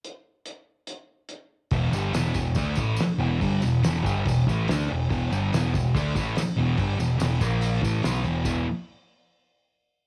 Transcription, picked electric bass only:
\new Staff \with { instrumentName = "Picked electric bass" } { \clef bass \time 4/4 \key e \minor \tempo 4 = 143 r1 | e,,8 g,,8 e,,8 e,,8 d,8 a,,8 r8 e,,8 | g,,8 e,,8 e,,8 g,,8 e,,8 a,,8 d,8 e,,8 | e,,8 g,,8 e,,8 e,,8 d,8 a,,8 r8 e,,8 |
g,,8 e,,8 e,,8 ais,,4 a,,8 b,,8 e,,8 | e,,8 r2. r8 | }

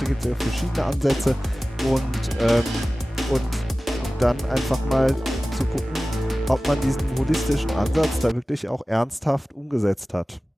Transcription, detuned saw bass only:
\new Staff \with { instrumentName = "Detuned saw bass" } { \clef bass \time 4/4 \key a \minor \tempo 4 = 173 a,,2~ a,,8 r4 g,,8~ | g,,8 a,,4. a,,4. a,,8 | a,,2~ a,,8 r4 g,,8~ | g,,8 a,,4. r4. bes,,8 |
a,,2~ a,,8 r4 g,,8~ | g,,8 a,,4. r2 | }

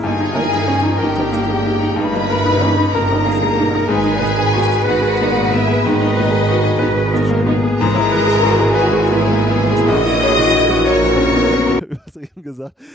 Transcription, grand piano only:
\new Staff \with { instrumentName = "Grand piano" } { \time 12/8 \key dis \phrygian \tempo 4. = 62 g,16 dis'16 ais'16 dis'16 cis'16 dis'16 ais'16 dis'16 ais16 gis16 ais16 dis'16 g,16 ais16 ais'16 dis'16 cis'16 dis'16 ais'16 dis'16 ais16 gis16 ais16 dis'16 | gis,16 dis'16 b'16 gis'16 fis'16 gis'16 b'16 gis'16 b16 ais16 b16 gis'16 dis16 dis'16 b'16 gis'16 fis'16 gis'16 b'16 gis'16 b16 ais16 b16 gis'16 | \key e \lydian gis,16 e'16 b'16 gis'16 fis'16 gis'16 b'16 gis'16 b16 ais16 b16 gis'16 ais,,16 e'16 cis''16 fis'16 e'16 fis'16 cis''16 fis'16 cis'16 b16 cis'16 fis'16 | }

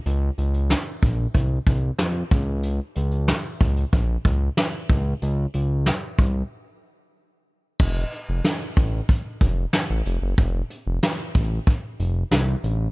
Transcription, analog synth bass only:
\new Staff \with { instrumentName = "Analog synth bass" } { \clef bass \time 4/4 \key f \phrygian \tempo 4 = 93 des,8 des,8. r16 bes,,8 c,8 c,8 f,8 des,8~ | des,8 des,8. r16 des,8 bes,,8 des,8 r8 des,8 | des,8 des,8. r16 c,8 r2 | f,,8 r16 f,,16 r8 a,,8 r8 f,,8 r16 a,,16 f,,16 ges,,16 |
f,,8 r16 f,,16 r8 a,,8 r8 f,,8 c,8 a,,8 | }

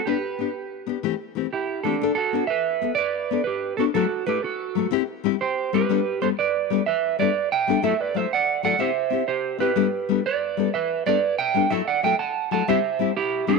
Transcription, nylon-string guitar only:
\new Staff \with { instrumentName = "Nylon-string guitar" } { \time 12/8 \key g \major \tempo 4. = 124 <b d' g'>8 r8 <b d' g'>8 r4 <b d' g'>8 <e a c' g'>8 r8 <e a c' g'>8 r4 <e a c' g'>8 | <d' a'>8 r8 <b d' a'>8 r4 <b a'>8 r4 <b d' a'>8 r4 <b d' a'>8 | <fis a e' a'>8 r8 <a e' a'>8 r4 <fis a a'>8 <c' e' g'>8 r8 <g c' e' g'>8 r4 <g c' e' g'>8 | <g b d' a'>8 r8 <g b d'>8 r4 <g b d' a'>8 r4 <g b d' a'>8 r4 <g b d' a'>8 |
<fis a e' a'>8 r8 <fis a e' a'>8 r4 <fis a e' a'>8 <c' e' g'>8 r8 <c' e' g'>8 r4 <c' e' g'>8 | <g b d' a'>8 r8 <g b d' a'>8 r4 <g b d' a'>8 r4 <g b d' a'>8 r4 <g b d' a'>8 | <fis e' a'>8 r8 <fis a e' a'>8 r4 <fis a e' a'>8 <g c' e' g'>8 r8 <g c' e' g'>8 r4 <g c' e' g'>8 | }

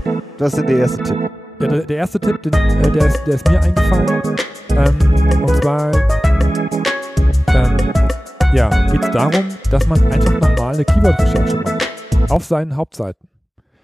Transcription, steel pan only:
\new Staff \with { instrumentName = "Steel pan" } { \time 4/4 \key gis \phrygian \tempo 4 = 97 r1 | dis''8 r16 cis''8 r16 dis''8 dis''16 r16 cis''16 r4 r16 | r8. b'16 r8 cis''16 dis''16 e''8. r16 cis''8. r16 | fis''8 r16 e''8 r16 fis''8 fis''16 r16 e''16 r4 r16 |
r8. dis''16 r8 e''16 fis''16 e''16 r8 e''16 r4 | }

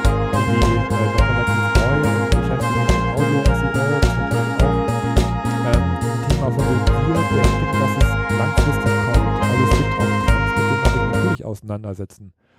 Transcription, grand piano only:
\new Staff \with { instrumentName = "Grand piano" } { \time 4/4 \key aes \major \tempo 4 = 106 <aes c' ees' f' bes'>8. <aes c' ees' f' bes'>8. <aes c' ees' f' bes'>4. r16 <aes c' ees' f' bes'>8. | <aes bes des' f' bes'>8. <aes bes des' f' bes'>8. <aes bes des' f' bes'>4. r16 <aes bes des' f' bes'>8. | <aes bes des' f' bes'>8. <aes bes des' f' bes'>8. <aes bes c' des' f' bes'>4. r16 <aes bes des' f' bes'>16 <aes c' ees' f' a' bes'>8~ | <aes c' ees' f' a' bes'>8 r16 <aes c' ees' f' bes'>8. <aes c' ees' f' bes'>4. r16 <aes c' ees' f' bes'>8. |
<aes c' ees' f' bes'>8. <aes c' ees' f' bes'>8. <aes c' ees' f' bes'>4. r16 <aes c' ees' f' bes'>8. | }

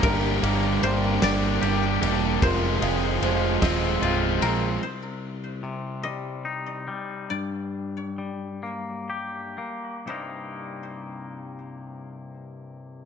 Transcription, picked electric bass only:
\new Staff \with { instrumentName = "Picked electric bass" } { \clef bass \time 6/8 \key c \minor \tempo 4. = 49 g,,8 g,,8 g,,8 g,,8 g,,8 e,,8 | f,,8 f,,8 f,,8 ees,,8 c,,8 bes,,8 | r2. | r2. |
r2. | }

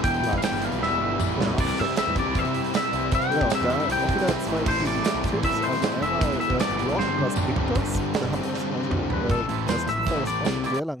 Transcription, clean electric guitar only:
\new Staff \with { instrumentName = "Clean electric guitar" } { \time 4/4 \key a \minor \tempo 4 = 156 g''8.~ g''32 f''32 g''8 f''8 e''4. r8 | d''8 e''8 e''8 d''8 e''4 e''4 | g''4 e''8 e''8 g''4. r8 | c''8 d''4. e''8 c''4 e''8~ |
e''8 e''8 d''4 c''4. r8 | r2. r8 b'8 | a'4 c''8 e''4 d''4 d''8 | }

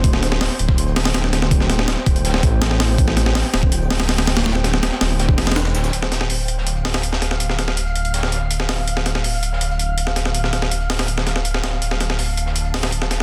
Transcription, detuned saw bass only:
\new Staff \with { instrumentName = "Detuned saw bass" } { \clef bass \time 4/4 \key d \minor \tempo 4 = 163 d,,4 r8 d,,2~ d,,8~ | d,,4 r8 d,,4 a,,4.~ | a,,4 r8 d,,2~ d,,8~ | d,,4 r8 d,,4 e,,4 d,,8 |
d,,1~ | d,,1~ | d,,1~ | d,,1 |
d,,1 | }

